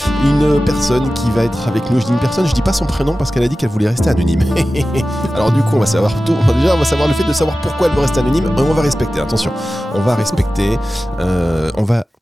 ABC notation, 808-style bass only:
X:1
M:4/4
L:1/16
Q:"Swing 16ths" 1/4=61
K:Gdor
V:1 name="808-style bass" clef=bass
G,,,4 D,, G,,, z4 G,,,4 z2 | D,,6 A,,4 D,,6 | G,,,6 z4 G,,,4 B,,,2 |]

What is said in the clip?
une personne qui va être avec nous. Je dis une personne, je dis pas son prénom parce qu'elle a dit qu'elle voulait rester anonyme. Alors du coup, on va savoir tout. Déjà, on va savoir le fait de savoir pourquoi elle veut rester anonyme et on va respecter. Attention, on va respecter. euh, on va.